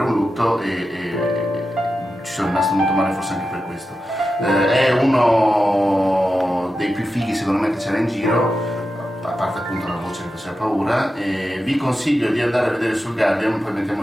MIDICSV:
0, 0, Header, 1, 2, 480
1, 0, Start_track
1, 0, Key_signature, -2, "major"
1, 0, Tempo, 793651
1, 691, Time_signature, 4, 2, 24, 8
1, 1172, Tempo, 817439
1, 2132, Tempo, 864553
1, 3092, Tempo, 924499
1, 3572, Tempo, 977199
1, 4052, Tempo, 1036269
1, 4532, Tempo, 1060071
1, 7147, End_track
2, 0, Start_track
2, 0, Title_t, "Grand piano"
2, 0, Program_c, 0, 0
2, 0, Control_c, 0, 64, 127
2, 0, Note_on_c, 0, 41, 43
2, 0, Note_on_c, 0, 53, 43
2, 0, Note_on_c, 0, 57, 42
2, 0, Note_on_c, 0, 63, 44
2, 0, Note_on_c, 0, 68, 44
2, 0, Note_on_c, 0, 73, 50
2, 678, Note_off_c, 0, 53, 0
2, 682, Note_on_c, 0, 46, 43
2, 683, Note_off_c, 0, 41, 0
2, 684, Note_off_c, 0, 57, 0
2, 688, Note_on_c, 0, 53, 41
2, 690, Note_off_c, 0, 63, 0
2, 693, Note_on_c, 0, 57, 40
2, 694, Note_off_c, 0, 68, 0
2, 697, Note_off_c, 0, 73, 0
2, 697, Control_c, 0, 64, 0
2, 704, Note_on_c, 0, 62, 40
2, 707, Note_on_c, 0, 72, 54
2, 732, Note_on_c, 0, 74, 66
2, 805, Control_c, 0, 64, 127
2, 1046, Note_off_c, 0, 74, 0
2, 1068, Note_on_c, 0, 77, 75
2, 1467, Note_on_c, 0, 80, 56
2, 1473, Note_off_c, 0, 77, 0
2, 1508, Note_off_c, 0, 80, 0
2, 1535, Note_on_c, 0, 81, 88
2, 1672, Note_off_c, 0, 81, 0
2, 1674, Note_on_c, 0, 79, 88
2, 2417, Note_on_c, 0, 76, 59
2, 2427, Note_off_c, 0, 79, 0
2, 2461, Note_off_c, 0, 76, 0
2, 2475, Note_on_c, 0, 77, 77
2, 2579, Note_off_c, 0, 46, 0
2, 2588, Note_on_c, 0, 46, 46
2, 2589, Note_off_c, 0, 53, 0
2, 2597, Note_off_c, 0, 57, 0
2, 2598, Note_on_c, 0, 53, 41
2, 2601, Note_off_c, 0, 62, 0
2, 2605, Note_on_c, 0, 57, 42
2, 2606, Note_off_c, 0, 77, 0
2, 2608, Note_off_c, 0, 72, 0
2, 2610, Note_on_c, 0, 62, 45
2, 2616, Note_on_c, 0, 72, 56
2, 2636, Note_on_c, 0, 82, 80
2, 3825, Note_on_c, 0, 79, 35
2, 4047, Note_off_c, 0, 82, 0
2, 4053, Note_on_c, 0, 77, 40
2, 4161, Note_off_c, 0, 79, 0
2, 4307, Note_on_c, 0, 74, 39
2, 4435, Note_off_c, 0, 77, 0
2, 4521, Note_off_c, 0, 46, 0
2, 4523, Note_off_c, 0, 53, 0
2, 4528, Note_off_c, 0, 57, 0
2, 4528, Note_on_c, 0, 46, 59
2, 4530, Note_on_c, 0, 53, 52
2, 4532, Note_off_c, 0, 62, 0
2, 4535, Note_on_c, 0, 57, 54
2, 4536, Note_off_c, 0, 72, 0
2, 4538, Control_c, 0, 64, 0
2, 4539, Note_on_c, 0, 62, 56
2, 4543, Note_on_c, 0, 72, 65
2, 4548, Note_on_c, 0, 82, 65
2, 4619, Control_c, 0, 64, 127
2, 4644, Note_off_c, 0, 74, 0
2, 5014, Note_on_c, 0, 77, 40
2, 5052, Note_on_c, 0, 81, 36
2, 5085, Note_on_c, 0, 84, 35
2, 5129, Note_on_c, 0, 89, 35
2, 5172, Note_on_c, 0, 93, 31
2, 5220, Note_on_c, 0, 96, 34
2, 5273, Note_on_c, 0, 101, 29
2, 6080, Note_off_c, 0, 46, 0
2, 6082, Note_off_c, 0, 53, 0
2, 6082, Note_off_c, 0, 82, 0
2, 6087, Note_off_c, 0, 57, 0
2, 6091, Note_off_c, 0, 62, 0
2, 6095, Note_off_c, 0, 72, 0
2, 6548, Note_off_c, 0, 77, 0
2, 6586, Note_off_c, 0, 81, 0
2, 6619, Note_off_c, 0, 84, 0
2, 6663, Note_off_c, 0, 89, 0
2, 6706, Note_off_c, 0, 93, 0
2, 6754, Note_off_c, 0, 96, 0
2, 6807, Note_off_c, 0, 101, 0
2, 7147, End_track
0, 0, End_of_file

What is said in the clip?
un lutto e- e ci sono rimasto molto male forse anche per questo. Eh, è uno dei più fighi secondo me che c'era in giro, a parte appunto la voce che faceva paura, e vi consiglio di andare a vedere sul Guardian, poi mettiamo